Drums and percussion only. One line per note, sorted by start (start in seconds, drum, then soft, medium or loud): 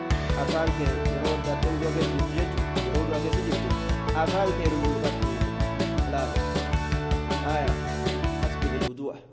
0.10 kick loud
0.10 crash loud
0.10 tambourine soft
0.30 kick medium
0.30 hi-hat pedal medium
0.30 open hi-hat medium
0.30 tambourine soft
0.48 snare loud
0.48 hi-hat pedal medium
0.48 open hi-hat medium
0.48 tambourine loud
0.67 kick medium
0.67 hi-hat pedal medium
0.67 open hi-hat medium
0.86 kick loud
0.86 hi-hat pedal medium
0.86 open hi-hat medium
0.86 tambourine soft
1.05 kick medium
1.05 hi-hat pedal medium
1.05 open hi-hat medium
1.05 tambourine medium
1.24 snare loud
1.24 hi-hat pedal medium
1.24 open hi-hat medium
1.24 tambourine medium
1.44 hi-hat pedal medium
1.44 open hi-hat medium
1.44 tambourine medium
1.62 kick loud
1.62 hi-hat pedal medium
1.62 open hi-hat medium
1.62 tambourine soft
1.82 hi-hat pedal medium
1.82 open hi-hat medium
1.82 tambourine soft
2.01 snare loud
2.01 hi-hat pedal medium
2.01 open hi-hat medium
2.01 tambourine loud
2.19 kick loud
2.19 hi-hat pedal medium
2.19 open hi-hat medium
2.38 kick loud
2.38 hi-hat pedal medium
2.38 open hi-hat medium
2.38 tambourine soft
2.57 kick medium
2.57 hi-hat pedal medium
2.57 open hi-hat medium
2.57 tambourine medium
2.75 snare loud
2.75 hi-hat pedal medium
2.75 open hi-hat medium
2.75 tambourine medium
2.94 kick loud
2.94 hi-hat pedal medium
2.94 open hi-hat medium
2.94 tambourine medium
3.14 hi-hat pedal medium
3.14 open hi-hat medium
3.14 tambourine soft
3.32 kick loud
3.32 hi-hat pedal medium
3.32 open hi-hat medium
3.32 tambourine medium
3.51 snare loud
3.51 hi-hat pedal medium
3.51 open hi-hat medium
3.51 tambourine loud
3.71 kick loud
3.71 hi-hat pedal medium
3.71 open hi-hat medium
3.89 kick loud
3.89 hi-hat pedal medium
3.89 open hi-hat medium
4.08 kick medium
4.08 hi-hat pedal medium
4.08 open hi-hat medium
4.08 tambourine medium
4.26 snare loud
4.26 hi-hat pedal medium
4.26 open hi-hat medium
4.26 tambourine loud
4.46 hi-hat pedal medium
4.46 open hi-hat medium
4.46 tambourine medium
4.65 kick loud
4.65 hi-hat pedal medium
4.65 open hi-hat medium
4.65 tambourine soft
4.84 kick medium
4.84 hi-hat pedal medium
4.84 open hi-hat medium
4.84 tambourine soft
5.04 snare loud
5.04 hi-hat pedal medium
5.04 open hi-hat medium
5.04 tambourine loud
5.22 kick medium
5.22 hi-hat pedal medium
5.22 open hi-hat medium
5.22 tambourine soft
5.41 kick loud
5.41 hi-hat pedal medium
5.41 open hi-hat medium
5.60 kick medium
5.60 hi-hat pedal medium
5.60 open hi-hat medium
5.60 tambourine medium
5.79 snare loud
5.79 hi-hat pedal medium
5.79 open hi-hat medium
5.79 tambourine medium
5.98 kick loud
5.98 hi-hat pedal medium
5.98 open hi-hat medium
5.98 tambourine medium
6.17 hi-hat pedal medium
6.17 open hi-hat medium
6.17 tambourine soft
6.36 kick loud
6.36 hi-hat pedal medium
6.36 open hi-hat medium
6.36 tambourine soft
6.55 snare loud
6.55 hi-hat pedal medium
6.55 open hi-hat medium
6.55 tambourine loud
6.73 kick medium
6.73 hi-hat pedal medium
6.73 open hi-hat medium
6.73 tambourine soft
6.92 kick loud
6.92 hi-hat pedal medium
6.92 open hi-hat medium
6.92 tambourine soft
7.11 kick loud
7.11 hi-hat pedal medium
7.11 open hi-hat medium
7.11 tambourine medium
7.30 snare loud
7.30 hi-hat pedal medium
7.30 open hi-hat medium
7.30 tambourine medium
7.49 hi-hat pedal medium
7.49 open hi-hat medium
7.49 tambourine medium
7.67 kick loud
7.67 hi-hat pedal medium
7.67 open hi-hat medium
7.67 tambourine soft
7.86 hi-hat pedal medium
7.86 open hi-hat medium
7.86 tambourine medium
8.05 snare loud
8.05 hi-hat pedal medium
8.05 open hi-hat medium
8.05 tambourine loud
8.24 kick medium
8.24 hi-hat pedal medium
8.24 open hi-hat medium
8.43 kick loud
8.43 hi-hat pedal medium
8.43 open hi-hat medium
8.43 tambourine soft
8.62 kick medium
8.62 hi-hat pedal medium
8.62 open hi-hat medium
8.62 tambourine medium
8.80 snare loud
8.80 hi-hat pedal medium
8.80 open hi-hat medium
8.80 tambourine loud